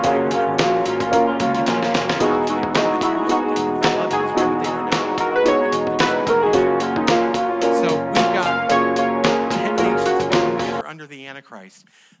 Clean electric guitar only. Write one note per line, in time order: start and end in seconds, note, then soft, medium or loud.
0.04 0.30 F#3 medium
0.04 0.31 A#3 medium
0.04 0.32 C#4 medium
0.04 0.32 F4 medium
0.31 0.58 F#3 medium
0.31 0.58 A#3 medium
0.31 0.59 C#4 medium
0.31 0.59 F4 medium
0.59 0.84 F#3 medium
0.59 0.85 A#3 medium
0.59 0.86 C#4 loud
0.59 0.87 F4 loud
0.85 1.00 F#3 medium
0.85 1.01 A#3 medium
0.85 1.01 C#4 medium
0.85 0.99 F4 medium
1.00 1.29 A#3 soft
1.00 1.28 C#4 soft
1.00 1.26 F4 medium
1.27 1.39 A#3 soft
1.27 1.40 C#4 soft
1.27 1.40 F4 medium
1.39 1.54 F#3 medium
1.39 1.55 A#3 medium
1.39 1.55 C#4 medium
1.39 1.53 F4 medium
1.54 1.66 A#3 soft
1.54 1.67 C#4 medium
1.54 1.67 F4 medium
1.67 1.93 F#3 medium
1.67 1.94 A#3 medium
1.67 1.94 C#4 medium
1.67 1.95 F4 loud
1.94 2.09 F#3 medium
1.94 2.09 A#3 medium
1.94 2.09 C#4 medium
1.94 2.07 F4 medium
2.08 2.22 A#3 soft
2.08 2.21 C#4 medium
2.08 2.21 F4 medium
2.21 2.46 E3 medium
2.21 2.47 G#3 medium
2.21 2.48 D#4 medium
2.21 2.49 F#4 medium
2.47 2.73 E3 medium
2.47 2.74 G#3 medium
2.47 2.75 D#4 medium
2.47 2.75 F#4 medium
2.75 2.99 E3 medium
2.75 3.01 G#3 medium
2.75 3.02 D#4 medium
2.75 3.03 F#4 medium
3.01 3.16 E3 medium
3.01 3.17 G#3 medium
3.01 3.15 D#4 medium
3.01 3.14 F#4 medium
3.15 3.28 G#3 soft
3.15 3.28 D#4 soft
3.15 3.28 F#4 medium
3.28 3.43 E3 medium
3.28 3.44 G#3 medium
3.28 3.43 D#4 medium
3.28 3.41 F#4 medium
3.43 3.81 G#3 soft
3.43 3.82 D#4 soft
3.43 3.82 F#4 medium
3.81 4.07 E3 medium
3.81 4.09 G#3 medium
3.81 4.09 D#4 medium
3.81 4.10 F#4 medium
4.09 4.24 E3 medium
4.09 4.25 G#3 medium
4.09 4.24 D#4 medium
4.09 4.22 F#4 medium
4.23 4.35 G#3 soft
4.23 4.36 D#4 soft
4.23 4.36 F#4 medium
4.36 4.62 E3 medium
4.36 4.63 G#3 medium
4.36 4.64 D#4 medium
4.36 4.65 F#4 medium
4.63 4.88 E3 medium
4.63 4.90 G#3 medium
4.63 4.90 D#4 medium
4.63 4.91 F#4 medium
4.90 5.15 E3 medium
4.90 5.16 G#3 medium
4.90 5.17 D#4 loud
4.90 5.18 F#4 medium
5.17 5.32 E3 medium
5.17 5.33 G#3 medium
5.17 5.32 D#4 medium
5.17 5.30 F#4 medium
5.32 5.44 G#3 soft
5.32 5.45 D#4 soft
5.32 5.45 F#4 soft
5.44 5.60 E3 medium
5.44 5.60 G#3 medium
5.44 5.60 D#4 medium
5.44 5.58 F#4 medium
5.59 5.99 G#3 soft
5.59 5.99 D#4 soft
5.59 5.99 F#4 soft
5.99 6.25 E3 medium
5.99 6.26 G#3 medium
5.99 6.27 D#4 medium
5.99 6.27 F#4 medium
6.26 6.41 E3 medium
6.26 6.42 G#3 medium
6.26 6.42 D#4 medium
6.26 6.40 F#4 medium
6.41 6.54 G#3 soft
6.41 6.54 D#4 medium
6.41 6.54 F#4 medium
6.53 6.79 F#3 medium
6.53 6.80 A#3 medium
6.53 6.81 C#4 medium
6.53 6.82 F4 medium
6.80 7.07 F#3 medium
6.80 7.07 A#3 medium
6.80 7.08 C#4 medium
6.80 7.08 F4 medium
7.08 7.32 F#3 medium
7.08 7.33 A#3 medium
7.08 7.35 C#4 medium
7.08 7.36 F4 medium
7.34 7.49 F#3 medium
7.34 7.50 A#3 medium
7.34 7.50 C#4 medium
7.34 7.48 F4 medium
7.49 7.61 A#3 soft
7.49 7.62 C#4 medium
7.49 7.62 F4 medium
7.61 7.76 F#3 medium
7.61 7.77 A#3 medium
7.61 7.76 C#4 medium
7.61 7.74 F4 medium
7.75 8.14 A#3 soft
7.75 8.15 C#4 soft
7.75 8.15 F4 medium
8.15 8.41 F#3 medium
8.15 8.42 A#3 loud
8.15 8.43 C#4 medium
8.15 8.43 F4 loud
8.42 8.57 F#3 medium
8.42 8.58 A#3 medium
8.42 8.57 C#4 medium
8.42 8.55 F4 medium
8.56 8.69 A#3 soft
8.56 8.69 C#4 medium
8.56 8.69 F4 medium
8.69 8.94 F#3 medium
8.69 8.96 A#3 medium
8.69 8.96 C#4 medium
8.69 8.97 F4 medium
8.95 9.22 F#3 medium
8.95 9.22 A#3 medium
8.95 9.23 C#4 medium
8.95 9.23 F4 medium
9.23 9.47 F#3 medium
9.23 9.49 A#3 medium
9.23 9.50 C#4 medium
9.23 9.51 F4 medium
9.49 9.65 F#3 medium
9.49 9.65 A#3 medium
9.49 9.64 C#4 medium
9.49 9.62 F4 medium
9.64 9.75 A#3 soft
9.64 9.76 C#4 soft
9.64 9.77 F4 medium
9.75 9.92 F#3 medium
9.75 9.92 A#3 medium
9.75 9.91 C#4 medium
9.75 9.90 F4 medium
9.91 10.29 A#3 soft
9.91 10.30 C#4 soft
9.91 10.31 F4 soft
10.30 10.56 F#3 medium
10.30 10.57 A#3 medium
10.30 10.58 C#4 medium
10.30 10.59 F4 medium
10.57 10.73 F#3 medium
10.57 10.74 A#3 medium
10.57 10.73 C#4 medium
10.57 10.71 F4 medium
10.72 10.81 A#3 soft
10.72 10.81 C#4 medium
10.72 10.81 F4 soft